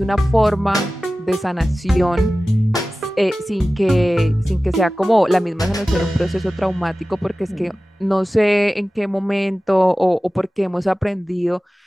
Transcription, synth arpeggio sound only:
0.18 G4
0.75 E4
1.03 F#4
1.32 G4
1.89 C4
2.17 A4
2.74 F4
3.03 G4
3.31 A4
3.89 C#4
4.17 A4
4.74 E4
5.03 F#4
5.31 G#4
5.87 E4 G#4
5.95 B4
5.99 E5

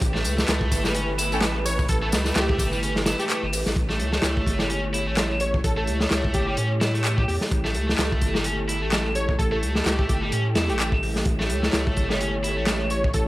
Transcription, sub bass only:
0.01 A1
0.25 C#2
0.48 C#2
0.72 G1
1.32 A1
1.89 A1
2.12 C#2
2.36 C#2
2.59 G1
3.43 G1
3.53 A1
3.66 A1
3.76 A1
4.00 C#2
4.23 C#2
4.47 G1
5.07 A1
5.64 A1
5.87 C#2
6.11 C#2
6.35 G1
6.58 A2
7.28 E2
7.51 A1
7.75 C#2
7.98 C#2
8.22 G1
8.82 A1
9.39 A1
9.63 C#2
9.86 C#2
10.09 G1
10.32 A2
10.56 E2
10.69 A1
11.26 A1
11.50 C#2
11.73 C#2
11.97 G1
12.57 A1
13.14 A1

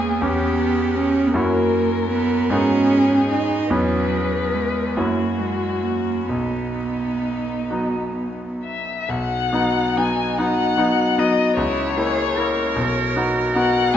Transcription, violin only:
Already playing: G#4
0.21 G4
1.33 A#4
2.50 G#4
3.70 B4
4.97 F#4
6.30 D#4
8.65 E5
9.10 F#5
9.97 G#5
10.39 F#5
11.19 D#5
11.58 C#5
13.55 F#5

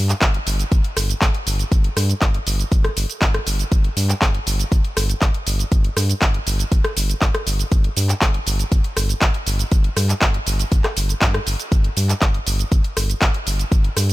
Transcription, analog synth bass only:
Already playing: G2
0.22 G1
0.47 G1
0.72 G1
0.97 G1
1.22 G1
1.47 G1
1.72 G1
1.97 G2
2.22 G1
2.47 G1
2.72 G1
2.97 G1
3.22 G1
3.47 G1
3.72 G1
3.97 G2
4.22 G1
4.47 G1
4.72 G1
4.97 G1
5.22 G1
5.47 G1
5.72 G1
5.97 G2
6.22 G1
6.47 G1
6.72 G1
6.97 G1
7.22 G1
7.47 G1
7.72 G1
7.97 G2
8.22 G1
8.47 G1
8.72 G1
8.97 G1
9.22 G1
9.47 G1
9.72 G1
9.97 G2
10.22 G1
10.47 G1
10.72 G1
10.97 G1
11.22 G2
11.47 G1
11.72 G1
11.97 G2
12.22 G1
12.47 G1
12.72 G1
12.97 G1
13.22 G1
13.47 G1
13.72 G1
13.97 G2

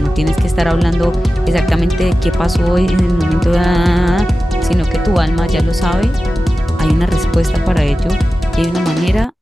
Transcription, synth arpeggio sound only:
0.05 F#4
0.27 G4
0.38 F#4
0.60 G4
0.71 F#4
0.92 G4
1.03 F#4
1.25 G4
1.36 F#4
1.58 G4
1.68 F#4
1.90 G4
2.01 F#4
2.23 F#4
2.34 E4
2.55 F#4
2.66 E4
2.88 F#4
2.99 E4
3.21 F#4
3.31 E4
3.53 F#4
3.64 E4
3.86 F#4
3.97 E4
4.18 F#4
4.29 E4
4.51 F#4
4.62 E4
4.84 F#4
4.95 E4
5.16 F#4
5.27 E4
5.49 F#4
5.60 E4
5.81 F#4
5.92 E4
6.14 F#4
6.25 E4
6.47 F#4
6.58 E4
6.79 F#4
6.90 E4
7.12 F#4
7.23 E4
7.44 F#4
7.55 E4
7.77 F#4
7.88 E4
8.10 F#4
8.21 E4
8.42 E4
8.53 E4
8.75 E4
8.86 E5
9.08 F#4

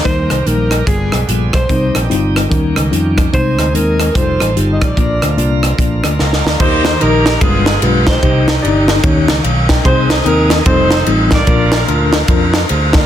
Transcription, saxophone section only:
6.61 D#4 G4 C5
7.01 D#4 G4 A#4
7.41 B3 F4 G#4
8.07 D#4 G4 C5
9.85 D#4 G#4 C5
10.11 C5
10.25 D#4 A#4
10.66 D#4 A4 C5
11.32 F4 A#4 D5

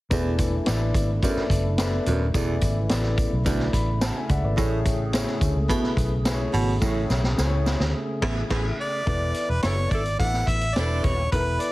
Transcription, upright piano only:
0.10 E3 B3 E4 A4 D5
0.66 B3 E4 A4 D5
1.22 B3 E4 G#4 D5
1.29 A4
1.78 B3 E4 A4 D5
2.34 E3 B3 E4 A4 D5
2.89 B3 E4 A4 D5
3.45 B3 E4 A4 D5
3.73 B5
4.01 F#5 A5
4.16 E5 G#5
4.29 D5 E5 F#5
4.44 B4 D5
4.57 A2 A3 E4 G#4 C#5
5.12 A3 E4 G#4 C#5
5.69 A3 E4 G#4 B4
6.25 A3 E4 G#4 B4
6.32 C#5
6.81 A2 A3 E4 G#4 C#5
7.38 A3 E4 G#4 C5
7.46 C#5
8.22 A3 E4 G#4 E5
8.50 A3 E4 G#4 E5
9.06 E3 B3 E4 A4 D5
9.62 B3 E4 A4 D5
10.18 B3 E4 A4 E5
10.76 B3 E4 A4 B4
11.33 E3 B3 E4 A4 A#4
11.40 B4

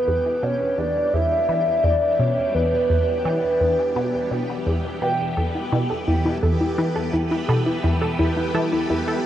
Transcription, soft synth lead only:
Already playing: B4
0.43 C#5
0.78 D5
1.14 E5
1.84 D5
2.20 C#5
2.55 B4
5.02 G5

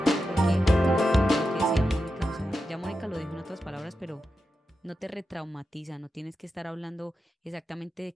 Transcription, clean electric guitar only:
0.05 muted clean electric guitar stroke
0.36 G3 D4 F4 A#4
0.54 muted clean electric guitar stroke
0.67 muted clean electric guitar stroke
0.84 G3 C4 E4 C5
0.98 muted clean electric guitar stroke
1.15 muted clean electric guitar stroke
1.28 muted clean electric guitar stroke
1.46 muted clean electric guitar stroke
1.60 G3 C4 E4 A4
1.91 muted clean electric guitar stroke
2.08 muted clean electric guitar stroke
2.21 G3 C4 E4 C5
2.39 muted clean electric guitar stroke
2.53 muted clean electric guitar stroke
2.70 muted clean electric guitar stroke
2.83 G3 C4 E4 A4
3.00 muted clean electric guitar stroke
3.14 muted clean electric guitar stroke
3.31 F3 A#3 D4 A#4
3.45 muted clean electric guitar stroke
3.62 muted clean electric guitar stroke
3.77 muted clean electric guitar stroke
3.93 muted clean electric guitar stroke
4.06 F3 A#3 D4 A4
4.23 muted clean electric guitar stroke
4.38 muted clean electric guitar stroke
4.54 muted clean electric guitar stroke
4.85 F3 A#3 D4 A4
4.99 muted clean electric guitar stroke
5.16 muted clean electric guitar stroke
5.29 F3 A#3 D4 A4
5.47 muted clean electric guitar stroke

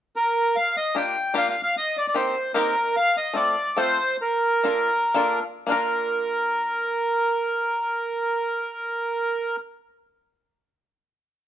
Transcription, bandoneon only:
0.16 A#4
0.56 F5
0.77 D#5
0.97 G5
1.37 F5
1.50 F5
1.63 F5
1.77 D#5
1.97 D5
2.08 D5
2.16 C5
2.55 A#4
2.96 F5
3.17 D#5
3.36 D5
3.78 C5
4.21 A#4
5.70 A#4

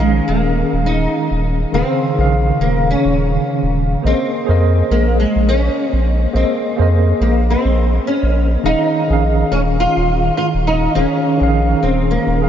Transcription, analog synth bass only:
Already playing: A#1
0.28 D#1
0.73 D#1
1.31 D#1
1.73 D#1
2.18 A#1
2.60 D#1
3.05 D#1
3.62 D#1
4.04 A#1
4.49 F2
4.91 A#1
5.35 A#1
5.93 A#1
6.34 A#1
6.79 F2
7.20 A#1
7.65 A#1
8.23 A#1
8.64 D#1
9.10 A#1
9.51 D#1
9.96 D#1
10.54 D#1
10.96 D#1
11.41 A#1
11.83 D#1
12.27 D#1

